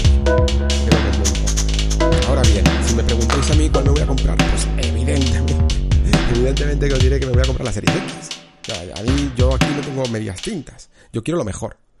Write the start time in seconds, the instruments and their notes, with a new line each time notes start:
0.04 sub bass C#2, kick, closed hi-hat
0.26 synth stab D#4 E4 B4, closed hi-hat
0.38 kick
0.48 closed hi-hat
0.70 open hi-hat
0.92 snare, closed hi-hat
1.13 closed hi-hat
1.25 shaker
1.35 sub bass G#1, closed hi-hat
1.47 shaker
1.57 shaker
1.69 closed hi-hat
1.74 closed hi-hat
1.79 closed hi-hat
1.90 shaker
2.00 synth stab D#4 E4 B4, closed hi-hat
2.12 kick, snare, closed hi-hat
2.22 sub bass C#2, closed hi-hat
2.44 kick, open hi-hat, shaker
2.56 closed hi-hat
2.66 snare, closed hi-hat
2.87 closed hi-hat, shaker
3.09 closed hi-hat
3.21 shaker
3.31 clap
3.42 closed hi-hat
3.47 closed hi-hat
3.52 sub bass G#1, kick, closed hi-hat
3.74 synth stab B3 D#4 G#4, closed hi-hat
3.86 kick
3.96 closed hi-hat
4.18 closed hi-hat
4.39 snare, closed hi-hat
4.61 closed hi-hat
4.83 sub bass D#2, closed hi-hat
5.16 closed hi-hat
5.21 closed hi-hat
5.26 closed hi-hat
5.48 closed hi-hat
5.60 kick
5.70 sub bass F#1, closed hi-hat
5.91 kick, closed hi-hat
6.13 snare, closed hi-hat
6.35 sub bass G#1, closed hi-hat
6.57 closed hi-hat
6.90 closed hi-hat
6.95 closed hi-hat
7.00 kick, closed hi-hat
7.22 closed hi-hat
7.34 kick
7.44 closed hi-hat
7.66 closed hi-hat
7.87 snare, closed hi-hat
8.09 closed hi-hat
8.31 closed hi-hat
8.64 closed hi-hat
8.69 closed hi-hat
8.74 closed hi-hat
8.96 closed hi-hat
9.08 kick, snare, closed hi-hat
9.18 closed hi-hat
9.39 kick, closed hi-hat
9.51 closed hi-hat
9.61 snare, closed hi-hat
9.83 closed hi-hat
10.05 closed hi-hat
10.38 closed hi-hat
10.43 closed hi-hat